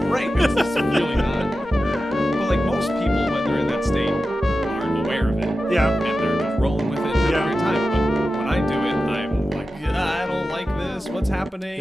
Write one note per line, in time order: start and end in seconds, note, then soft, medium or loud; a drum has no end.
0.00 0.12 G1 loud
0.00 1.67 A#3 medium
0.00 1.66 D4 medium
0.00 0.20 A#4 medium
0.00 davul high medium
0.09 davul high soft
0.18 0.36 C#5 medium
0.18 davul high medium
0.27 davul high soft
0.34 0.58 G1 medium
0.34 0.55 D5 loud
0.34 davul low loud
0.55 0.78 A#4 medium
0.55 davul high medium
0.76 0.98 D2 loud
0.76 0.98 G4 medium
0.76 davul high medium
0.97 1.19 A#4 medium
0.97 davul high medium
1.06 davul high soft
1.15 1.47 G1 loud
1.15 1.30 A4 medium
1.15 davul low medium
1.25 1.43 A#4 medium
1.25 davul high soft
1.34 davul high medium
1.42 1.55 A4 medium
1.42 davul high soft
1.52 1.59 A#4 medium
1.52 davul high medium
1.57 1.66 C#5 medium
1.63 1.71 A#4 medium
1.63 davul high soft
1.71 1.93 G1 loud
1.71 4.24 A#3 medium
1.71 4.24 D4 medium
1.71 1.79 D5 loud
1.71 davul low loud
1.77 1.85 C#5 medium
1.84 1.97 D5 loud
1.94 2.13 A#4 medium
1.94 davul high medium
2.03 davul high soft
2.11 2.33 D2 loud
2.11 2.34 C#5 loud
2.11 davul high medium
2.33 2.50 D5 medium
2.33 davul high medium
2.43 davul high soft
2.49 2.82 G1 loud
2.49 2.70 C#5 loud
2.49 davul low medium
2.60 davul high soft
2.71 2.89 D5 medium
2.80 davul high soft
2.87 3.08 E5 medium
2.87 davul high medium
2.99 davul high soft
3.06 3.29 G1 loud
3.06 3.30 F5 loud
3.06 davul low medium
3.18 davul high soft
3.27 3.48 D5 loud
3.27 davul high medium
3.37 davul high soft
3.46 3.68 D2 loud
3.46 3.71 A#4 loud
3.46 davul high medium
3.58 davul high soft
3.69 3.87 A#4 medium
3.69 3.91 D5 medium
3.69 davul high medium
3.78 davul high soft
3.85 4.17 G1 loud
3.85 4.28 A#4 loud
3.85 4.27 C#5 loud
3.85 davul low medium
3.95 davul high soft
4.07 davul high medium
4.24 4.43 G4 medium
4.24 4.41 A#4 medium
4.24 davul high medium
4.34 davul high soft
4.41 4.65 A1 medium
4.41 7.09 A3 medium
4.41 7.10 C#4 medium
4.41 4.66 C#5 loud
4.41 davul low loud
4.47 4.70 A4 medium
4.63 4.81 G4 medium
4.63 davul high medium
4.68 4.84 E4 medium
4.68 davul high soft
4.80 5.05 E2 loud
4.80 5.10 E4 medium
4.80 5.04 A4 medium
4.80 davul high medium
5.03 5.09 A#4 medium
5.03 davul high medium
5.07 5.12 G4 medium
5.07 5.18 A4 medium
5.07 5.13 C#5 medium
5.11 5.21 A#4 medium
5.11 davul high soft
5.16 5.23 G4 medium
5.21 5.53 A1 medium
5.21 davul low loud
5.32 davul high soft
5.42 davul high medium
5.51 davul high soft
5.58 5.66 A#4 medium
5.58 5.65 D5 medium
5.64 5.71 C#5 medium
5.64 5.76 D5 medium
5.64 5.69 E5 medium
5.69 5.78 A#4 medium
5.69 davul high soft
5.76 6.00 A1 loud
5.76 5.98 C#5 loud
5.76 6.01 E5 loud
5.76 davul low loud
5.97 6.17 A4 medium
5.97 6.19 C#5 loud
6.01 davul high medium
6.10 davul high soft
6.17 6.40 E2 loud
6.17 6.41 A4 medium
6.17 6.43 D5 loud
6.17 davul high medium
6.39 6.57 C#5 medium
6.39 6.58 E5 medium
6.39 davul high medium
6.50 davul high soft
6.58 6.89 A1 loud
6.58 davul low loud
6.79 davul high medium
6.89 davul high soft
6.94 7.13 F4 medium
6.94 7.12 A4 loud
6.94 davul high medium
7.06 davul high soft
7.11 7.35 D2 loud
7.11 8.49 A3 medium
7.11 8.50 F4 medium
7.11 7.32 F4 loud
7.11 7.32 A#4 loud
7.11 davul low loud
7.33 7.53 E4 medium
7.33 7.55 G4 loud
7.33 davul high medium
7.44 davul high soft
7.51 7.76 A1 loud
7.51 7.74 F4 medium
7.51 7.73 A4 loud
7.51 davul high medium
7.71 7.91 G4 medium
7.71 7.90 A#4 loud
7.76 davul high medium
7.86 8.10 A4 loud
7.86 davul high soft
7.90 8.10 F4 medium
7.94 8.25 D2 loud
7.94 davul low medium
8.05 8.28 G4 medium
8.05 8.31 A#4 loud
8.05 davul high soft
8.16 davul high medium
8.25 8.43 F4 medium
8.25 davul high soft
8.29 8.47 A4 medium
8.34 davul high medium
8.44 9.43 D4 medium
8.44 davul high soft
8.48 8.72 G1 loud
8.48 9.71 A#3 medium
8.48 9.71 D4 medium
8.48 9.45 G4 loud
8.48 davul low medium
8.73 davul high medium
8.82 davul high soft
8.91 9.12 D2 medium
8.91 davul high medium
9.14 davul high medium
9.23 davul high soft
9.30 9.61 G1 loud
9.30 davul low medium
9.42 davul high soft
9.52 davul high medium
9.60 davul high soft
9.68 davul high medium
9.77 davul high soft
9.83 10.09 G1 medium
9.83 10.05 A4 medium
9.83 davul low medium
10.04 10.65 A#4 loud
10.08 davul high medium
10.18 davul high soft
10.26 10.49 D2 medium
10.26 davul high soft
10.50 davul high medium
10.59 davul high soft
10.66 10.98 G1 medium
10.66 11.02 D4 medium
10.66 davul low medium
10.98 davul high soft
11.02 11.19 D4 medium
11.02 davul high medium
11.06 11.22 A#3 medium
11.14 davul high soft
11.22 11.45 G1 medium
11.22 davul low medium
11.44 11.50 A#3 medium
11.44 11.50 D4 medium
11.44 davul high medium